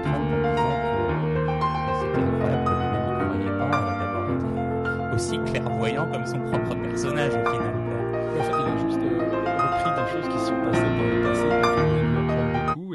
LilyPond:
\new Staff \with { instrumentName = "Grand piano" } { \time 4/4 \key bes \major \tempo 4 = 114 << { r4 bes''8 r4. c'''8 r8 | r4 ees'''8 r4. d'''8 r8 | r4 f'''8 r2 r8 | r4. r16 d'''16 r4. r16 ees'''16 |
r4. r16 ees'''8 r4. r16 | r4. r16 d'''16 r4. r16 ees'''16 | } \\ { d,16 bes16 bes'16 f''8 f''16 bes'16 f'16 ees,16 bes16 c''16 g''8 g''16 c''16 g'16 | <f,, f,>16 a16 ees''16 ges''8 ges''16 ees''16 ges'16 g,16 bes16 d''16 f''8 f''16 d''16 f'16 | <f,, f,>16 a16 f''16 a'8 f''16 f'16 a16 c16 a16 f''16 a'16 f'''16 f''16 f'16 a16 | bes,,16 f,16 bes16 f'16 d''16 bes'16 f''8 bes,,16 bes,16 bes16 g'16 ees''16 bes'16 g''8 |
a,,16 a,16 c'16 f'16 ees''16 c''16 f''8 f''16 ees'''16 c''16 f'16 c'16 a,16 c'16 a,16 | bes,,16 f,16 bes16 f'16 d''16 bes'16 f''8 ees,16 bes,16 bes16 g'16 ees''16 bes'16 g''8 | } >> }